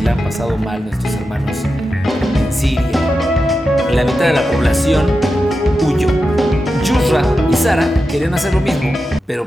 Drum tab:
HH |----------------|x-x-x-x-x-x-x-o-|x-x-x-x-x-x-x-o-|x-x-x-x-x-x-x-o-|
SD |--------------oo|----o--o----o--o|----o--o----o---|----o--o----o--o|
BD |o---------------|o-oo---o---o----|o-oo---o--o--o--|o-oo---o---o----|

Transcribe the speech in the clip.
le han pasado mal nuestros hermanos en Siria la mitad de la población huyó. Yusra y Sara querían hacer lo mismo, pero